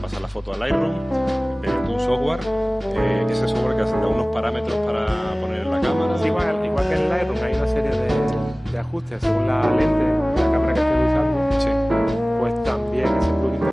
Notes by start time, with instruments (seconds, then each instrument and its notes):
Already playing: upright bass G1
0.12 snare, hi-hat pedal
0.53 snare
0.70 upright bass C2, grand piano G3 D4 E4 B4, trombone E4, brush sweep, kick
1.11 trombone C4
1.27 snare, hi-hat pedal
1.66 grand piano G3 B3 D4 E4, snare
1.84 upright bass G1, trombone B3, brush sweep, kick
2.41 trombone A3, snare, hi-hat pedal
2.80 trombone G3, snare
2.96 upright bass B1, grand piano A3 C#4 D#4 G#4, brush sweep, kick
3.00 trombone A3
3.55 snare, hi-hat pedal
3.92 upright bass A#1, grand piano A3 C#4 D#4 G#4
4.11 upright bass D#2, brush sweep, kick
4.68 trombone G#3, snare, hi-hat pedal
5.07 trombone F#3, kick, ride
5.25 upright bass E2, brush sweep
5.63 trombone C#4
5.82 upright bass F#2, grand piano E3 G#3 B3 D#4 F#4, trombone B3, kick, snare, hi-hat pedal
6.19 trombone A3, snare
6.38 upright bass D#2, trombone G#3, brush sweep, kick, snare
6.77 trombone F#3, kick, ride
6.95 upright bass C#2, hi-hat pedal
7.35 trombone A3, snare
7.52 upright bass B1, brush sweep, kick, snare
7.71 upright bass A1
7.90 upright bass F#1, snare
8.09 upright bass A1, grand piano D3 A3 B3 C#4 F#4, kick, snare, hi-hat pedal
8.65 upright bass E1, brush sweep, kick, snare
9.22 upright bass G#1, trombone E4, kick, snare, hi-hat pedal
9.62 grand piano E3 A3 B3 C#4 F#4, trombone D#4, snare
9.79 upright bass A1, brush sweep, kick, snare
10.22 trombone C#4
10.35 upright bass C#2, grand piano E3 A3 B3 C#4 F#4, trombone E4, kick, snare, hi-hat pedal
10.75 trombone D#4, snare, ride
10.93 upright bass B1, brush sweep
11.34 trombone C#4
11.50 upright bass A1, kick, snare, hi-hat pedal
11.90 grand piano E3 G#3 A#3 C#4 E4, trombone A3
12.07 upright bass A#1, brush sweep, kick, snare
12.11 trombone A#3
12.64 upright bass C#2, kick, snare, hi-hat pedal
12.70 trombone G#3
13.03 grand piano G3 A#3 C#4 D#4 E4, snare
13.09 trombone G3
13.22 upright bass D#2, brush sweep, kick, snare
13.61 grand piano D#3 G3 A#3 C#4 G4